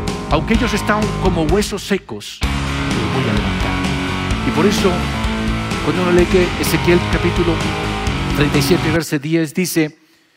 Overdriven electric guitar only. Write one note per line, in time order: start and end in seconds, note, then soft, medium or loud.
0.00 0.52 G#2 medium
0.00 0.53 D#3 medium
0.00 0.54 G#3 loud
0.53 1.47 G#2 medium
0.53 1.48 D#3 medium
0.53 1.48 G#3 loud
2.42 2.65 C#2 medium
2.42 2.65 G#2 medium
2.42 2.66 C#3 medium
2.66 2.88 C#2 medium
2.66 2.89 G#2 medium
2.66 2.90 C#3 medium
2.90 3.12 C#2 medium
2.90 3.13 G#2 loud
2.90 3.13 C#3 medium
3.13 3.36 C#2 medium
3.13 3.36 G#2 medium
3.13 3.36 C#3 medium
3.36 3.59 F#2 loud
3.36 3.60 C#3 loud
3.36 3.60 F#3 loud
3.60 3.82 F#2 medium
3.60 3.83 C#3 medium
3.60 3.84 F#3 loud
3.84 4.06 F#2 medium
3.84 4.07 C#3 medium
3.84 4.07 F#3 medium
4.07 4.30 F#2 medium
4.07 4.30 C#3 medium
4.07 4.30 F#3 medium
4.31 4.53 A2 loud
4.31 4.53 E3 medium
4.31 4.54 A3 loud
4.54 4.77 A2 medium
4.54 4.77 E3 medium
4.54 4.78 A3 medium
4.78 5.00 A2 medium
4.78 5.01 E3 medium
4.78 5.02 A3 medium
5.01 5.23 A2 medium
5.01 5.24 E3 medium
5.01 5.24 A3 medium
5.24 5.46 A2 medium
5.24 5.47 E3 loud
5.24 5.48 A3 loud
5.47 5.70 A2 medium
5.47 5.70 E3 loud
5.47 5.71 A3 loud
5.71 5.93 A2 medium
5.71 5.94 E3 medium
5.71 5.95 A3 medium
5.95 6.17 A2 medium
5.95 6.18 E3 medium
5.95 6.18 A3 loud
6.18 6.40 G#2 medium
6.18 6.41 D#3 loud
6.18 6.43 G#3 loud
6.42 6.64 G#2 medium
6.42 6.65 D#3 medium
6.42 6.66 G#3 medium
6.65 6.88 G#2 medium
6.65 6.89 D#3 medium
6.65 6.90 G#3 medium
6.89 7.11 G#2 medium
6.89 7.12 D#3 medium
6.89 7.13 G#3 medium
7.12 7.35 G#2 medium
7.12 7.36 D#3 medium
7.12 7.37 G#3 loud
7.36 7.59 G#2 medium
7.36 7.59 D#3 medium
7.36 7.61 G#3 loud
7.60 7.82 G#2 medium
7.60 7.82 D#3 medium
7.60 7.84 G#3 medium
7.83 8.05 G#2 medium
7.83 8.05 D#3 medium
7.83 8.07 G#3 loud
8.06 8.29 F#2 medium
8.06 8.30 C#3 loud
8.06 8.30 F#3 loud
8.30 8.52 F#2 medium
8.30 8.53 C#3 medium
8.30 8.53 F#3 medium
8.53 8.75 F#2 medium
8.53 8.76 C#3 medium
8.53 8.77 F#3 medium
8.77 8.96 F#2 medium
8.77 8.96 C#3 medium
8.77 8.96 F#3 medium